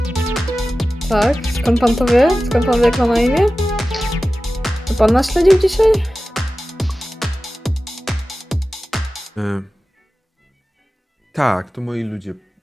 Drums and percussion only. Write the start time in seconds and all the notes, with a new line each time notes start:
0.05 closed hi-hat
0.15 open hi-hat
0.26 closed hi-hat
0.37 kick, clap, closed hi-hat
0.48 closed hi-hat
0.58 open hi-hat
0.69 closed hi-hat
0.80 kick, closed hi-hat
0.91 closed hi-hat
1.01 open hi-hat
1.12 closed hi-hat
1.23 kick, clap, closed hi-hat
1.33 closed hi-hat
1.44 open hi-hat
1.55 closed hi-hat
1.66 kick, closed hi-hat
1.76 closed hi-hat
1.87 open hi-hat
1.98 closed hi-hat
2.08 kick, clap, closed hi-hat
2.19 closed hi-hat
2.30 open hi-hat
2.41 closed hi-hat
2.51 kick, closed hi-hat
2.62 closed hi-hat
2.73 open hi-hat
2.83 closed hi-hat
2.94 kick, clap, closed hi-hat
3.05 closed hi-hat
3.16 open hi-hat
3.26 closed hi-hat
3.37 kick, closed hi-hat
3.48 closed hi-hat
3.58 open hi-hat
3.69 closed hi-hat
3.80 kick, clap, closed hi-hat
3.90 closed hi-hat
4.01 open hi-hat
4.12 closed hi-hat
4.23 kick, closed hi-hat
4.33 closed hi-hat
4.44 open hi-hat
4.55 closed hi-hat
4.66 kick, clap, closed hi-hat
4.76 closed hi-hat
4.87 open hi-hat
4.98 closed hi-hat
5.08 kick, closed hi-hat
5.19 closed hi-hat
5.30 open hi-hat
5.41 closed hi-hat
5.51 kick, clap, closed hi-hat
5.62 closed hi-hat
5.73 open hi-hat
5.83 closed hi-hat
5.94 kick, closed hi-hat
6.05 closed hi-hat
6.16 open hi-hat
6.26 closed hi-hat
6.37 kick, clap, closed hi-hat
6.48 closed hi-hat
6.58 open hi-hat
6.69 closed hi-hat
6.80 kick, closed hi-hat
6.91 closed hi-hat
7.01 open hi-hat
7.12 closed hi-hat
7.23 kick, clap, closed hi-hat
7.33 closed hi-hat
7.44 open hi-hat
7.55 closed hi-hat
7.66 kick, closed hi-hat
7.76 closed hi-hat
7.87 open hi-hat
7.98 closed hi-hat
8.08 kick, clap, closed hi-hat
8.19 closed hi-hat
8.30 open hi-hat
8.41 closed hi-hat
8.51 kick, closed hi-hat
8.62 closed hi-hat
8.73 open hi-hat
8.83 closed hi-hat
8.94 kick, clap, closed hi-hat
9.05 closed hi-hat
9.16 open hi-hat
9.26 closed hi-hat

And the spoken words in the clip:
Tak? Skąd pan to wie? Skąd pan wie, jak ma na imię? To pan nas śledził dzisiaj? E tak, to moi ludzie